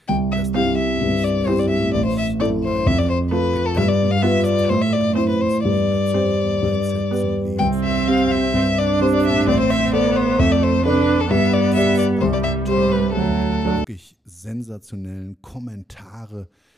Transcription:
0.08 grand piano C2, violin G5
0.32 violin E5
0.54 viola C4, grand piano C4 E4 G4, violin F5
0.78 violin E5
1.02 grand piano G2
1.24 violin D5
1.47 grand piano C4 E4 G4, viola C4, violin C5
1.59 violin D5
1.70 violin E5
1.94 grand piano A1, violin D5
2.06 violin C5
2.18 violin E5
2.40 viola C4, grand piano E4 A4, violin D5
2.64 violin C5
2.86 grand piano F2, violin E5
2.99 violin D5
3.10 violin C5
3.31 viola A3, grand piano F4 A4, violin B4
3.66 violin A4
3.77 grand piano G2, violin E5
3.89 violin D5
4.11 violin F5
4.22 viola B3, grand piano F4 B4, violin E5
4.46 violin D5
4.69 grand piano A2, violin C5
4.81 violin E5
4.92 violin D5
5.15 viola C4, grand piano E4 C5, violin C5
5.29 violin B4
5.41 violin C5
5.65 grand piano G2, violin D5
6.14 viola C4, grand piano G4 C5
6.62 grand piano G2
7.11 viola B3, grand piano G4 B4
7.59 grand piano C2, viola C4, violin G5
7.84 violin E5
8.07 grand piano C4 G4 C5, violin F5
8.31 violin E5
8.54 grand piano G2, viola C4
8.79 viola D4, violin D5
9.01 grand piano C4 G4 C5, violin C5
9.14 violin D5
9.25 violin E5
9.47 grand piano A1, viola C4, violin D5
9.60 violin C5
9.70 violin E5
9.93 viola B3, grand piano A4 C5, violin D5
10.17 violin C5
10.39 grand piano F2, viola A3, violin E5
10.52 violin D5
10.63 violin C5
10.85 viola D4, grand piano A4 D5, violin B4
11.20 violin A4
11.30 grand piano G2, viola B3, violin E5
11.53 violin D5
11.75 grand piano G4 D5, violin E5
11.98 violin D5
12.21 grand piano C2, viola G3, violin C5
12.33 violin D5
12.43 violin E5
12.68 viola G3, grand piano G4 C5, violin C5
12.91 violin B4
13.15 grand piano D2, viola F#3, violin A4
13.65 viola F#3, grand piano D4 F#4 A4

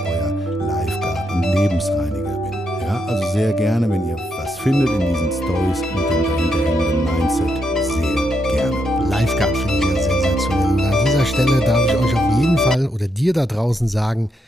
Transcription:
Already playing: double bass G2
0.05 vibraphone D5 E5, violin E5
0.19 vibraphone D4 D5
0.46 vibraphone E4 B4
0.60 vibraphone F#4 G5
0.87 vibraphone G4 F#5, violin E6
1.01 vibraphone E5, violin D6
1.15 violin G5
1.29 vibraphone E4 F#5, violin D6
1.42 vibraphone D5, violin E6
1.56 violin D6
1.70 violin E5, vibraphone E5
1.83 vibraphone D4 D5
2.11 vibraphone E4 B4
2.25 vibraphone F#4 G5
2.52 vibraphone G4 F#5, violin E6
2.66 vibraphone F#4 E5, violin D6
2.80 violin G5
2.94 vibraphone E4 F#5, violin D6
3.08 vibraphone D5, violin E6
3.21 violin D6
3.35 vibraphone D5 E5, violin E5
3.49 vibraphone D4 D5
3.77 vibraphone E4 B4
3.90 vibraphone F#4 G5
4.17 vibraphone G4 F#5, violin E6
4.31 vibraphone F#4 E5, violin D6
4.45 violin G5
4.59 vibraphone E4 F#5, violin D6
4.72 double bass C2, vibraphone D4 C5, string section E4 B4, alto flute E4, violin E6
4.86 vibraphone C5, violin D6
5.00 vibraphone D5, violin E5
5.14 vibraphone C5, violin D6
5.27 vibraphone C4
5.41 vibraphone B4, violin C6
5.55 vibraphone D4 G5, violin G5
5.69 vibraphone E4
5.82 vibraphone E5, violin E6
5.96 vibraphone G4 D5, violin D6
6.10 vibraphone E4, violin B5
6.24 vibraphone E5, violin D6
6.37 vibraphone D4 C5, violin E6
6.51 vibraphone C5, violin D6
6.65 vibraphone D5, violin E5
6.79 vibraphone C5, violin D6
6.93 vibraphone C4
7.07 vibraphone B4, violin C6
7.20 vibraphone D4 G5, violin G5
7.34 vibraphone E4
7.48 vibraphone E5, violin E6
7.62 vibraphone G4 D5, violin D6
7.75 vibraphone E4, violin B5
7.89 violin D6
8.03 vibraphone D4 C5, violin E6
8.17 vibraphone C5, violin D6
8.30 vibraphone D5, violin E5
8.44 vibraphone C5, violin D6
8.58 vibraphone C4, violin E5
8.71 vibraphone B4, violin C6
8.85 vibraphone D4 G5, violin G5
8.99 vibraphone E4
9.13 vibraphone E5, violin E6
9.27 vibraphone G4 D5, violin D6
9.40 vibraphone E4, violin B5
9.54 vibraphone E5, violin D6
9.68 vibraphone D4 C5, violin E6
9.82 vibraphone C5, violin D6
9.95 vibraphone D5, violin E5
10.09 vibraphone C5, violin D6
10.23 vibraphone C4, violin E5
10.37 vibraphone B4, violin C6
10.50 vibraphone D4 G5, violin G5
10.64 vibraphone E4
10.78 vibraphone E5, violin E6
10.92 vibraphone G4 D5, violin D6
11.06 vibraphone E4, violin B5
11.19 violin D6
11.33 vibraphone D4 C5, violin E6
11.47 vibraphone C5, violin D6
11.61 vibraphone D5, violin E5
11.74 vibraphone C5, violin D6
11.88 vibraphone C4, violin E5
12.02 vibraphone B4, violin C6
12.15 vibraphone D4 G5, violin G5
12.29 vibraphone E4
12.43 vibraphone E5, violin E6
12.57 vibraphone G4 D5, violin D6
12.71 vibraphone E4, violin B5

